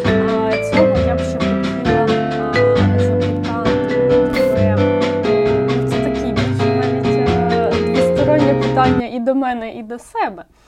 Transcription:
<<
  \new Staff \with { instrumentName = "Marimba" } { \time 4/4 \key c \major \tempo 4 = 133 a'4 d''8 c''2~ c''8 | a'4. b'4. r4 | r8 b'4 c''4. r4 | r1 |
r8 bes'4 c''4. r4 | }
  \new Staff \with { instrumentName = "Nylon-string guitar" } { \time 4/4 \key c \major << { <g c' e'>4 r8 <g c' e'>4. <g c' e'>4 | <a c' f'>8 <a c' f'>4. <f b d'>2 | <e b d'>4 <e b d'>4 r8 <e b d'>4 <bes e' aes'>8~ | <bes e' aes'>4 <bes e' gis'>4 r8 <bes e' gis'>4 <bes dis' gis'>8~ |
<bes dis' gis'>4 <bes ees' aes'>4. <bes ees' aes'>4 <aes c' d'>8 | } \\ { a,2 e2 | d2 g,2 | c2 g,2 | c2 c2 |
f2 c2 | } >> }
  \new Staff \with { instrumentName = "Upright bass" } { \clef bass \time 4/4 \key c \major a,,4. e,8 e,4 e,8 r8 | d,4. a,,8 g,,4 d,8 r8 | c,4 c,4 g,4. c,8 | c,4 c,4 gis,,4. c,8 |
f,4 f,4 c,4. f,8 | }
  \new DrumStaff \with { instrumentName = "Drums" } \drummode { \time 4/4 <bd ss sn>8 sn8 sn8 <bd ss sn>8 <bd sn>8 sn8 <ss sn>8 <bd sn>8 | <bd sn>8 <ss sn>8 sn8 <bd sn>8 <bd ss sn>8 sn8 sn8 <bd sn>8 | <bd ss sn>8 sn8 sn8 <bd ss sn>8 <bd sn>8 sn8 <ss sn>8 <bd sn>8 | <bd sn>8 <ss sn>8 sn8 <bd sn>8 <bd ss sn>8 sn8 sn8 <bd sn>8 |
<bd ss sn>8 sn8 sn8 <bd ss sn>8 <bd sn>8 sn8 <ss sn>8 <bd sn>8 | }
>>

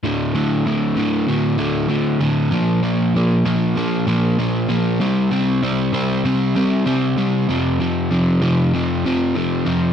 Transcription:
\new Staff \with { instrumentName = "Overdriven electric guitar" } { \clef bass \time 4/4 \key d \minor \tempo 4 = 97 <d, a, d>8 <d, a, d>8 <d, a, d>8 <d, a, d>8 <d, a, d>8 <d, a, d>8 <d, a, d>8 <d, a, d>8 | <bes, f bes>8 <bes, f bes>8 <bes, f bes>8 <bes, f bes>8 <bes, f bes>8 <bes, f bes>8 <bes, f bes>8 <bes, f bes>8 | <c g c'>8 <c g c'>8 <c g c'>8 <c g c'>8 <c g c'>8 <c g c'>8 <c g c'>8 <c g c'>8 | <f, c f>8 <f, c f>8 <f, c f>8 <f, c f>8 <f, c f>8 <f, c f>8 <f, c f>8 <f, c f>8 | }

